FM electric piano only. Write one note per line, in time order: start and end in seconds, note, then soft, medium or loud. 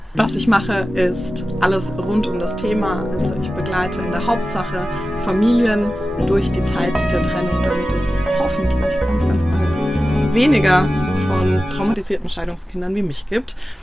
0.15 3.13 D#3 medium
0.15 3.15 A#3 medium
0.20 3.16 B3 medium
0.20 3.17 C#4 medium
0.25 2.06 F#4 medium
2.45 2.63 D#5 medium
2.63 2.81 B4 medium
2.82 3.00 G#4 medium
3.01 3.23 F#4 medium
3.15 5.76 E2 medium
3.15 5.77 D3 medium
3.15 5.78 G#3 medium
3.21 5.80 C#3 medium
3.21 5.79 B3 medium
3.21 5.81 F#4 medium
5.45 5.80 D5 medium
5.82 6.00 B4 medium
6.01 6.37 G#4 medium
6.17 6.62 D#3 medium
6.17 6.62 A#3 medium
6.17 6.63 B3 medium
6.17 6.63 C#4 medium
6.22 6.64 F#4 loud
6.73 7.03 D#3 medium
6.73 7.04 A#3 medium
6.73 7.05 B3 medium
6.73 7.05 C#4 medium
6.78 7.06 F#4 medium
7.11 8.27 D#3 medium
7.11 8.28 F#3 medium
7.11 8.28 B3 medium
7.11 8.29 C#4 medium
7.16 8.30 D#4 medium
9.18 9.62 D3 medium
9.18 9.62 G#3 medium
9.18 9.63 B3 medium
9.18 9.64 C#4 medium
9.22 9.64 F#4 medium
9.74 10.04 D3 medium
9.74 10.04 G#3 medium
9.74 10.05 B3 medium
9.74 10.05 C#4 medium
9.79 10.06 G#4 medium
10.11 11.27 D3 medium
10.11 11.28 G#3 medium
10.11 11.28 B3 medium
10.11 11.29 C#4 medium
10.16 11.30 G#4 medium